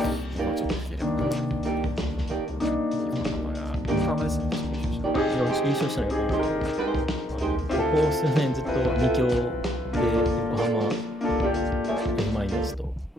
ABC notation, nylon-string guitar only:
X:1
M:4/4
L:1/16
Q:"Swing 16ths" 1/4=94
K:Clyd
V:1 name="Nylon-string guitar"
z2 [_B,_EGd]2 z3 [B,EGd] z2 [B,EGd] z3 [B,EGd] z | z8 [_B,_EGd] z6 [B,EGd] | z2 [_A,_EGc]2 z3 [A,EGc] z2 [A,EGc] z3 [A,EGc] z | z8 [C=FAe] z6 [_B,FAd] |
z2 [_B,=FAd]2 z3 [B,FAd] z2 [B,FAd] z3 [B,FAd] z |]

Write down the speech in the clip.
い、ものをちょっと聞ければな。横浜が、横浜ですよね確か優勝したの。優勝したの横浜で、はい。まあ、ここ数年ずっと2強 で横浜 F マイナスと